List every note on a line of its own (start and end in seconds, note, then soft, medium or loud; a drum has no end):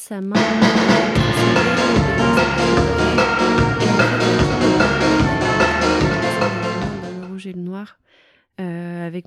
0.35 snare medium
0.62 snare medium
0.75 1.13 C#3 medium
0.75 1.13 A#3 medium
0.75 1.13 C#4 medium
0.75 snare medium
0.88 snare medium
1.15 1.50 A#1 loud
1.15 1.37 F3 medium
1.15 1.37 C#4 medium
1.15 1.37 F4 loud
1.15 kick loud
1.15 crash medium
1.36 1.52 F3 medium
1.36 1.93 F3 medium
1.36 1.51 A#3 medium
1.36 1.52 A#3 medium
1.36 1.51 C#4 medium
1.36 1.52 C#4 medium
1.36 1.93 C#4 medium
1.36 1.51 F4 medium
1.36 1.53 F4 medium
1.36 1.93 F4 loud
1.36 1.51 A#4 loud
1.36 closed hi-hat medium
1.56 1.90 F2 medium
1.56 cross-stick loud
1.56 closed hi-hat medium
1.76 1.92 F3 medium
1.76 1.91 A#3 medium
1.76 1.93 A#3 medium
1.76 1.91 C#4 medium
1.76 1.93 C#4 medium
1.76 1.92 F4 medium
1.76 1.93 F4 medium
1.76 1.92 A#4 medium
1.76 closed hi-hat medium
1.96 2.31 C#2 medium
1.96 2.18 A3 medium
1.96 2.18 F4 medium
1.96 2.18 A4 loud
1.96 kick loud
1.96 closed hi-hat medium
2.17 2.33 F3 medium
2.17 2.32 A#3 medium
2.17 2.33 A#3 medium
2.17 2.77 A#3 loud
2.17 2.32 C#4 medium
2.17 2.33 C#4 medium
2.17 2.32 F4 medium
2.17 2.34 F4 medium
2.17 2.78 F#4 medium
2.17 2.32 A#4 loud
2.17 2.77 A#4 loud
2.17 closed hi-hat medium
2.37 2.72 C#2 medium
2.37 cross-stick loud
2.37 closed hi-hat medium
2.57 2.73 F3 medium
2.57 2.72 A#3 medium
2.57 2.73 A#3 medium
2.57 2.72 C#4 medium
2.57 2.74 C#4 medium
2.57 2.72 F4 medium
2.57 2.74 F4 medium
2.57 2.73 A#4 loud
2.57 closed hi-hat loud
2.77 3.12 D#2 loud
2.77 3.95 A#3 loud
2.77 3.96 F#4 medium
2.77 3.95 A#4 loud
2.77 kick loud
2.77 closed hi-hat medium
2.98 3.14 F#3 medium
2.98 3.13 A#3 medium
2.98 3.14 A#3 medium
2.98 3.13 D#4 medium
2.98 3.14 D#4 medium
2.98 3.13 F#4 medium
2.98 3.15 F#4 medium
2.98 3.13 A#4 loud
2.98 closed hi-hat medium
3.18 3.52 C2 loud
3.18 cross-stick loud
3.18 closed hi-hat medium
3.38 3.54 F#3 medium
3.38 3.53 A#3 medium
3.38 3.55 A#3 medium
3.38 3.53 D#4 medium
3.38 3.55 D#4 medium
3.38 3.54 F#4 medium
3.38 3.55 F#4 medium
3.38 3.54 A#4 loud
3.38 closed hi-hat medium
3.58 3.93 A#1 medium
3.58 kick loud
3.58 closed hi-hat medium
3.78 3.95 F#3 medium
3.78 3.93 A#3 medium
3.78 3.95 A#3 medium
3.78 3.94 D#4 medium
3.78 3.96 D#4 medium
3.78 3.94 F#4 medium
3.78 3.96 F#4 medium
3.78 3.94 A#4 loud
3.78 closed hi-hat medium
3.98 4.33 A#1 medium
3.98 4.40 D#3 medium
3.98 4.40 A#3 medium
3.98 4.40 D#4 medium
3.98 cross-stick loud
3.98 closed hi-hat medium
4.19 4.35 F#3 medium
4.19 4.34 A#3 medium
4.19 4.36 A#3 medium
4.19 4.34 D#4 medium
4.19 4.36 D#4 medium
4.19 4.34 F#4 medium
4.19 4.36 F#4 medium
4.19 4.35 A#4 loud
4.19 closed hi-hat loud
4.39 4.74 C2 loud
4.39 4.80 F#3 medium
4.39 4.80 D#4 medium
4.39 4.80 F#4 loud
4.39 kick loud
4.39 closed hi-hat medium
4.50 cross-stick medium
4.59 4.75 F#3 medium
4.59 4.74 C4 medium
4.59 4.76 C4 medium
4.59 4.74 D#4 medium
4.59 4.76 D#4 loud
4.59 4.75 F#4 medium
4.59 4.76 F#4 medium
4.59 4.75 C5 loud
4.59 closed hi-hat medium
4.80 5.14 C#2 medium
4.80 5.18 A#3 medium
4.80 5.18 F#4 medium
4.80 5.18 A#4 loud
4.80 cross-stick loud
4.80 closed hi-hat medium
5.00 5.16 F#3 medium
5.00 5.15 C4 medium
5.00 5.16 C4 medium
5.00 5.15 D#4 medium
5.00 5.17 D#4 loud
5.00 5.15 F#4 medium
5.00 5.17 F#4 medium
5.00 5.15 C5 loud
5.00 closed hi-hat medium
5.20 5.61 C2 medium
5.20 5.42 A3 medium
5.20 5.42 F#4 medium
5.20 5.42 A4 medium
5.20 kick loud
5.20 closed hi-hat medium
5.40 5.56 F#3 medium
5.40 5.80 A3 medium
5.40 5.55 C4 medium
5.40 5.57 C4 medium
5.40 5.56 D#4 medium
5.40 5.57 D#4 medium
5.40 5.80 F4 medium
5.40 5.56 F#4 medium
5.40 5.57 F#4 loud
5.40 5.80 A4 loud
5.40 5.56 C5 medium
5.40 closed hi-hat medium
5.60 5.95 D#2 loud
5.60 cross-stick loud
5.60 closed hi-hat medium
5.81 5.97 F#3 medium
5.81 6.02 A#3 medium
5.81 5.96 C4 loud
5.81 5.97 C4 medium
5.81 5.96 D#4 medium
5.81 5.98 D#4 medium
5.81 5.96 F#4 medium
5.81 5.98 F#4 medium
5.81 6.02 F#4 medium
5.81 6.02 A#4 loud
5.81 5.96 C5 loud
5.81 closed hi-hat loud
6.01 6.35 F1 loud
6.01 7.23 A3 medium
6.01 7.23 F4 medium
6.01 7.23 A4 loud
6.01 kick loud
6.01 closed hi-hat medium
6.11 cross-stick medium
6.21 6.37 F3 medium
6.21 6.38 A3 medium
6.21 6.36 C4 medium
6.21 6.38 C4 medium
6.21 6.36 F4 medium
6.21 6.38 F4 medium
6.21 6.36 A4 medium
6.21 6.37 C5 loud
6.21 closed hi-hat medium
6.41 6.82 A1 medium
6.41 cross-stick loud
6.41 closed hi-hat medium
6.62 6.77 F3 medium
6.62 6.78 A3 medium
6.62 6.76 C4 medium
6.62 6.78 C4 medium
6.62 6.77 F4 medium
6.62 6.78 F4 medium
6.62 6.77 A4 medium
6.62 6.77 C5 loud
6.62 closed hi-hat medium
6.82 7.16 C2 medium
6.82 kick loud
6.82 closed hi-hat medium
7.02 7.18 F3 medium
7.02 7.18 A3 medium
7.02 7.17 C4 medium
7.02 7.19 C4 medium
7.02 7.17 F4 medium
7.02 7.19 F4 medium
7.02 7.17 A4 medium
7.02 7.17 C5 loud
7.02 closed hi-hat medium
7.22 7.57 F#1 medium
7.22 cross-stick loud
7.22 closed hi-hat medium
7.43 7.58 F3 medium
7.43 7.59 A3 medium
7.43 7.57 C4 medium
7.43 7.59 C4 medium
7.43 7.58 F4 medium
7.43 7.59 F4 medium
7.43 7.58 A4 medium
7.43 7.58 C5 loud
7.43 closed hi-hat loud